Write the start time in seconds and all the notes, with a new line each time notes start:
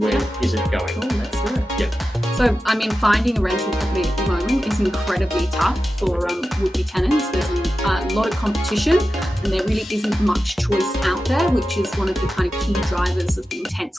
0.12 A#1 C#4 G#4 A#4 C5, closed hi-hat, cabasa
0.20 kick, clap, cabasa
0.34 closed hi-hat
0.43 F2, open hi-hat, cabasa
0.57 C#4 G#4 A#4 C5, closed hi-hat, cabasa
0.65 kick, cabasa
0.79 closed hi-hat, cabasa
0.88 open hi-hat, cabasa, claves
1.02 cross-stick, closed hi-hat, cabasa
1.10 kick, clap, cabasa, claves
1.25 cross-stick, closed hi-hat
1.33 A#1 C#4 G#4 A#4 C#5, open hi-hat, cabasa
1.47 clap, closed hi-hat, cabasa
1.56 A#1, kick, cabasa
1.70 C#4 G#4 A#4 C#5, cabasa
1.78 A#1, open hi-hat, cabasa
1.92 C#2, cross-stick, closed hi-hat, cabasa
2.01 kick, clap, cabasa
2.15 A#2, closed hi-hat
2.23 A#2 C#4 G#4 A#4 C#5, open hi-hat, cabasa
2.37 F1, closed hi-hat, cabasa
2.46 C2, kick, cabasa
2.60 cabasa
2.68 open hi-hat, cabasa, claves
2.82 cross-stick, closed hi-hat, cabasa
2.91 kick, clap, cabasa, claves
3.05 closed hi-hat
3.14 C2, open hi-hat, cabasa
3.28 closed hi-hat, cabasa
3.36 G1, kick, cabasa
3.50 D#4 G4 A#4 C5, cabasa
3.59 open hi-hat, cabasa
3.72 C2 D#4 G4 A#4 C5, closed hi-hat, cabasa
3.81 kick, clap, cabasa
3.95 closed hi-hat
4.04 G1, open hi-hat, cabasa
4.18 D#4 G4 A#4 C5, closed hi-hat, cabasa
4.26 kick, cabasa
4.40 closed hi-hat, cabasa
4.49 open hi-hat, cabasa, claves
4.63 cross-stick, closed hi-hat, cabasa
4.71 kick, clap, cabasa, claves
4.85 cross-stick, closed hi-hat
4.94 C2 D#4 G4 A#4 D#5, open hi-hat, cabasa
5.08 clap, closed hi-hat, cabasa
5.16 C2, kick, cabasa
5.30 D#4 G4 A#4 D#5, cabasa
5.39 C2, open hi-hat, cabasa
5.53 D#2 D#4 G4 A#4 C5, cross-stick, closed hi-hat, cabasa
5.62 kick, clap, cabasa
5.76 C2, closed hi-hat
5.84 G1, open hi-hat, cabasa
5.98 closed hi-hat, cabasa
6.07 C#2, kick, cabasa
6.21 cabasa
6.29 open hi-hat, cabasa, claves
6.43 cross-stick, closed hi-hat, cabasa
6.52 kick, clap, cabasa, claves
6.66 closed hi-hat
6.74 C#2, open hi-hat, cabasa
6.88 closed hi-hat, cabasa
6.97 G#1, kick, cabasa
7.11 C#4 F4 G#4 C5, cabasa
7.20 open hi-hat, cabasa
7.33 C#2 C#4 F4 G#4 C5, closed hi-hat, cabasa
7.42 kick, clap, cabasa
7.56 closed hi-hat
7.65 G#1, open hi-hat, cabasa
7.79 C#4 F4 G#4 A#4, closed hi-hat, cabasa
7.87 kick, cabasa
8.01 cabasa
8.10 open hi-hat, cabasa, claves
8.24 cross-stick, closed hi-hat, cabasa
8.32 kick, clap, cabasa, claves
8.46 cross-stick, closed hi-hat, cabasa
8.55 C#2 C#4 F4 G#4 C#5, open hi-hat, cabasa
8.69 clap, closed hi-hat, cabasa
8.77 C#2, kick, cross-stick, cabasa
8.91 C#4 F4 G#4 C#5, cross-stick, cabasa
9.00 C#2, open hi-hat, cabasa
9.14 F2 C#4 F4 G#4 C5, cross-stick, closed hi-hat, cabasa
9.23 kick, cross-stick, clap, cabasa
9.37 closed hi-hat, cabasa
9.45 G#1, cross-stick, open hi-hat, cabasa
9.59 cross-stick, closed hi-hat, cabasa
9.68 A#1, kick, crash, cabasa
9.82 cabasa
9.90 open hi-hat, cabasa, claves
10.04 cross-stick, closed hi-hat, cabasa
10.13 kick, clap, cabasa, claves
10.27 closed hi-hat
10.35 A#1, open hi-hat, cabasa
10.49 closed hi-hat, cabasa
10.58 A#2, kick, cabasa
10.72 C#4 G#4 A#4 C5, cabasa
10.80 open hi-hat, cabasa
10.94 A#1 C#4 G#4 A#4 C5, closed hi-hat, cabasa
11.03 kick, clap, cabasa
11.17 closed hi-hat
11.25 F2, open hi-hat, cabasa
11.39 C#4 G#4 A#4 C5, closed hi-hat, cabasa
11.48 kick, cabasa
11.62 closed hi-hat, cabasa
11.71 open hi-hat, cabasa, claves
11.85 cross-stick, closed hi-hat, cabasa
11.93 kick, clap, cabasa, claves
12.07 cross-stick, closed hi-hat
12.16 A#1 C#4 G#4 A#4 C#5, open hi-hat, cabasa
12.30 clap, closed hi-hat, cabasa
12.38 A#1, kick, cabasa
12.52 C#4 G#4 A#4 C#5, cabasa
12.61 A#1, open hi-hat, cabasa
12.75 C#2 C#4 G#4 A#4 C5, cross-stick, closed hi-hat, cabasa
12.83 kick, clap, cabasa
12.97 A#1, closed hi-hat
13.06 F2, open hi-hat, cabasa
13.20 closed hi-hat, cabasa
13.29 A#1, kick, cabasa
13.43 cabasa
13.51 open hi-hat, cabasa, claves
13.65 cross-stick, closed hi-hat, cabasa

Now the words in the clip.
where yep. is it going? Cool, let's do it. Yeah. So, I mean, finding a rental property at the moment is incredibly tough for um, would be tenants. There's a, a, lot of competition, and there really isn't much choice out there, which is one of the kind of key drivers of the intense